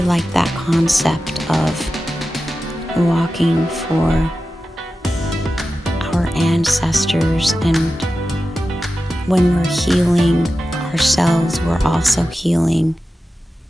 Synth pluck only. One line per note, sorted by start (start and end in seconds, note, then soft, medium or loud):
5.32 5.42 E4 medium
5.32 5.42 E5 medium
5.86 6.24 D4 medium
5.86 6.24 D5 medium
6.40 6.51 B3 medium
6.40 6.50 B4 medium
6.67 6.78 B3 medium
6.67 6.77 B4 loud
6.94 7.05 G3 medium
6.94 7.04 G4 medium
7.48 7.59 A3 medium
7.48 7.58 A4 medium
8.02 8.41 B3 medium
8.02 8.40 B4 medium
8.56 8.67 G3 medium
8.56 8.66 G4 medium
9.64 9.75 E4 medium
9.64 9.74 E5 medium
10.18 10.57 D4 medium
10.18 10.56 D5 medium
10.73 10.83 C4 medium
10.73 10.82 C5 medium
10.99 11.10 C4 medium
10.99 11.09 C5 medium
11.27 11.37 A3 medium
11.27 11.37 A4 medium
11.81 11.91 B3 medium
11.81 11.90 B4 medium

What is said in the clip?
like that concept of walking for our ancestors. And when we're healing ourselves, we're also healing